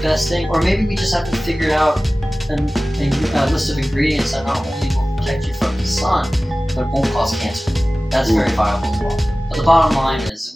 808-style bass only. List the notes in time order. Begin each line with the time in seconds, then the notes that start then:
Already playing: G1
0.62 D#1
1.51 A#1
1.96 D#1
2.76 G1
2.93 A#1
3.29 D#2
3.47 G#1
4.37 D#2
4.82 G#1
5.62 B1
6.33 G#1
7.22 D#2
7.67 G#1
8.47 B1
8.83 C#2
9.01 D#1
9.19 D#1
10.08 A#1